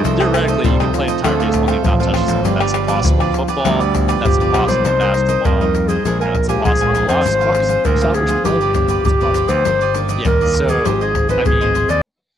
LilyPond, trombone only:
\new Staff \with { instrumentName = "Trombone" } { \clef bass \time 4/4 \key c \minor \tempo 4 = 100 a4 g8 f8 a4 f4 | g4 f4 g4 f4 | r1 | r1 |
r1 | }